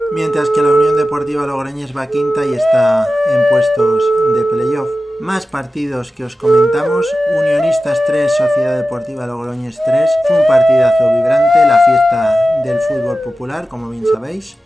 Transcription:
Already playing: A#4
0.09 A4
2.09 A4
2.56 E5
3.06 D5
3.78 A4
6.43 A4
6.64 A#4
6.81 D5
6.86 A#4
7.10 D5
7.59 E5 F5
7.84 D5
8.34 D#5
8.48 D5
8.63 D#5
8.76 D5
9.77 E5
10.24 D5
10.41 D#5
10.52 E5
11.22 E5
11.45 F5
12.18 F5
12.23 E5
12.66 D5
14.02 A4

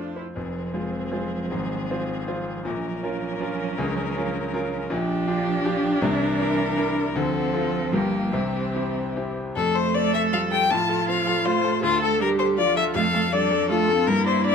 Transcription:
Already playing: F2 A3 C4 D4 F4 A4 C5
0.16 E4 C5
0.36 F1 F2 F3 C4 G#4
0.74 G#3 F4 C5
1.12 G#3 F4 C5
1.51 G#1 G#2
1.90 C4 F4 C5
2.27 C4 F4 C5
2.64 A#1 A#2 F3 C#4 A#4
3.02 C#4 F4 A#4
3.40 C#4 F4 A#4
3.78 C#2 C#3
4.16 C#4 F4 A#4
4.53 C#4 F4 A#4
4.90 A#1 A#2 F3 D4 G4
5.28 D4 F4 G4
5.65 D4 F4 G4
6.02 C2 C3 E3 A#4
6.40 D4 E4 A#4
6.77 D4 E4 A#4
7.15 D2 D3 F3 C4 A4
7.53 C4 F4 A4
7.92 G1 G2 A#3 F4 G4
8.32 C2 C3 E3 C4
8.74 C4 E4 G4
9.16 C4 E4 G4
9.55 F2 A3 A4
9.75 A4 C5
9.94 C4 A4 D5
10.14 A4 E5
10.32 G3 F4 F5
10.51 A4 G5
10.70 A2 F3 F4 A5
10.89 A4
11.08 C4 F5
11.27 A4
11.46 A3 F4 C5
11.64 A3 A4
11.83 D2 F4 A4
12.02 A4
12.20 G3 D4 G4 A#4
12.39 A4 C5
12.58 F3 F4 D5
12.77 A4 E5
12.95 F2 A3 A4 F5
13.13 A3 A4
13.31 G3 D4 A4 D5
13.51 F3 A4
13.69 A3 F4 A4
13.88 C4 A4
14.07 G2 A#3 E4 A#4
14.26 C5 D5
14.44 D4 D5

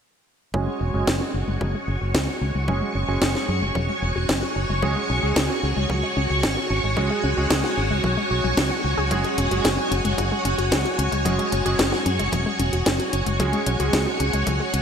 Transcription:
0.54 F#1 F#3 G#3 C#4 F#4 G#4 C#5 G#5 C#6, kick
0.67 G#3
0.81 E1 C#4
0.94 F#1 G#3 C#4 F#4 G#4
1.07 F#1 G#4, kick, snare
1.21 F#4
1.34 F#1 C#4
1.47 F#1 G#3
1.61 F#1 F#3, kick
1.75 G#3
1.88 F#1 C#4
2.01 F#1 F#4
2.14 C#2 G#4, kick, snare
2.28 F#4
2.41 C#2 C#4
2.55 C#2 G#3
2.68 F#1 F#3 G#3 C#4 F#4 G#4, kick
2.82 G#3
2.95 F#1 C#4
3.08 F#1 G#3 C#4 F#4 G#4
3.22 F#1 G#4, kick, snare
3.35 F#4, snare
3.48 F#2 C#4
3.62 F#1 G#3
3.75 E1 F#3, kick
3.89 G#3
4.02 E1 C#4
4.15 E1 F#4
4.29 F#1 G#4, kick, snare
4.43 F#4
4.56 F#1 C#4
4.69 F#1 G#3
4.82 C#2 F#3 G#3 C#4 F#4 G#4, kick
4.96 G#3
5.10 B1 C#4
5.23 C#2 G#3 C#4 F#4 G#4
5.36 C#2 G#4, kick, snare
5.50 F#4
5.63 C#2 C#4
5.77 C#2 G#3
5.90 C#2 F#3, kick
6.03 G#3
6.17 C#2 C#4
6.30 C#2 F#4
6.43 G#1 G#4, kick, snare
6.57 F#4
6.70 G#1 C#4
6.83 G#1 G#3
6.97 C#2 F#3 G#3 C#4 F#4 G#4, kick
7.10 G#3
7.24 C#2 C#4
7.37 C#2 G#3 C#4 F#4 G#4
7.50 C#2 G#4, kick, snare
7.64 F#4, snare
7.77 G#1 C#4
7.91 C#2 G#3
8.04 B1 F#3, kick
8.17 G#3
8.31 B1 F#4
8.44 B1 F#3
8.57 C#2 C#4, kick, snare
8.71 F#5
8.84 C#2 F#4
8.98 C#2 G#4
9.11 F#1 F#3 G#3 C#4 F#4 G#4 C#6, kick, closed hi-hat
9.24 G#3, closed hi-hat
9.38 E1 C#4, closed hi-hat
9.51 F#1 G#3 C#4 F#4 G#4, closed hi-hat
9.64 F#1 G#4, kick, snare, closed hi-hat
9.78 F#4
9.91 F#1 C#4, closed hi-hat
10.05 F#1 G#3, closed hi-hat
10.18 F#1 F#3, kick, closed hi-hat
10.32 G#3
10.45 F#1 C#4, closed hi-hat
10.58 F#1 F#4, closed hi-hat
10.72 C#2 G#4, kick, snare, closed hi-hat
10.85 F#4, closed hi-hat
10.98 C#2 C#4, closed hi-hat
11.12 C#2 G#3, closed hi-hat
11.25 F#1 F#3 G#3 C#4 F#4 G#4, kick, closed hi-hat
11.39 G#3, closed hi-hat
11.52 F#1 C#4, closed hi-hat
11.65 F#1 G#3 C#4 F#4 G#4, closed hi-hat
11.79 F#1 G#4, kick, snare, closed hi-hat
11.92 F#4, snare
12.06 F#2 C#4, closed hi-hat
12.19 F#1 G#3, closed hi-hat
12.32 E1 F#3, kick, closed hi-hat
12.46 G#3
12.59 E1 C#4, closed hi-hat
12.73 E1 F#4, closed hi-hat
12.86 F#1 G#4, kick, snare, closed hi-hat
13.00 F#4, closed hi-hat
13.13 F#1 C#4, closed hi-hat
13.26 F#1 G#3, closed hi-hat
13.40 C#2 F#3 G#3 C#4 F#4 G#4 C#5 G#5 C#6, kick, closed hi-hat
13.53 G#3, closed hi-hat
13.66 B1 C#4, closed hi-hat
13.80 C#2 G#3 C#4 F#4 G#4, closed hi-hat
13.93 C#2 G#4, kick, snare, closed hi-hat
14.07 F#4
14.20 C#2 C#4, closed hi-hat
14.33 C#2 G#3, closed hi-hat
14.47 C#2 F#3, kick, closed hi-hat
14.60 G#3
14.73 C#2 C#4, closed hi-hat

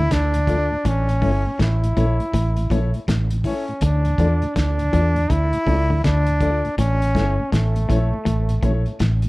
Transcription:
Already playing: D2 E4
0.11 D2 D3 D4, kick, snare, closed hi-hat
0.34 D2 A2, closed hi-hat
0.47 F3 A3 D4 F4 A4 D5, kick, closed hi-hat
0.71 D2 A2
0.85 A1 A2 C#4, kick, closed hi-hat
1.09 A2, closed hi-hat
1.22 G1 G2 E3 A3 C#4 E4 A4 C#5, kick, open hi-hat
1.46 A2
1.59 A1 A2 E4, kick, snare, closed hi-hat
1.84 A2, closed hi-hat
1.96 A#1 A#2 E3 A3 C#4 E4 A4 C#5, kick, closed hi-hat
2.20 A2, closed hi-hat
2.34 A1 A2, kick, closed hi-hat
2.57 A2, closed hi-hat
2.70 A#1 A#2 E3 A3 C#4 E4 A4 C#5, kick, closed hi-hat
2.94 A2, closed hi-hat
3.08 A1 A2, kick, snare, closed hi-hat
3.31 A2, closed hi-hat
3.44 E3 A3 C#4 E4 A4 C#5, kick, open hi-hat
3.68 A2, closed hi-hat
3.81 D2 D3 D4, kick, closed hi-hat
4.05 D2 A2, closed hi-hat
4.18 E2 E3 F3 A3 D4 F4 A4 D5, kick, closed hi-hat
4.42 D2 A2, closed hi-hat
4.56 D2 D3 D4, kick, snare, closed hi-hat
4.78 D2 A2, closed hi-hat
4.92 E2 E3 F3 A3 D4 F4 A4 D5, kick, closed hi-hat
5.15 D2 A2, closed hi-hat
5.30 D2 D3 E4, kick, closed hi-hat
5.52 D2 A2, closed hi-hat
5.66 C#2 C#3 F3 A3 D4 F4 A4 D5, kick, open hi-hat
5.89 D2 A2 D3
6.04 D2 D3 D4, kick, snare, closed hi-hat
6.26 D2 A2, closed hi-hat
6.41 F3 A3 D4 F4 A4 D5, kick, closed hi-hat
6.65 D2 A2, closed hi-hat
6.78 A1 A2 C#4, kick, closed hi-hat
7.02 A2, closed hi-hat
7.15 G1 G2 E3 A3 C#4 E4 A4 C#5, kick, snare, closed hi-hat
7.40 A2
7.52 A1 A2 A3, kick, snare, closed hi-hat
7.76 A2, closed hi-hat
7.89 A#1 A#2 E3 A3 C#4 E4 A4 C#5, kick, closed hi-hat
8.14 A2
8.25 A1 A2, kick, closed hi-hat
8.49 A2, closed hi-hat
8.63 A#1 A#2 E3 A3 C#4 E4 A4 C#5, kick, closed hi-hat
8.86 A2 A4 C#5, closed hi-hat
9.00 A1 A2, kick, snare, closed hi-hat
9.22 A2, closed hi-hat

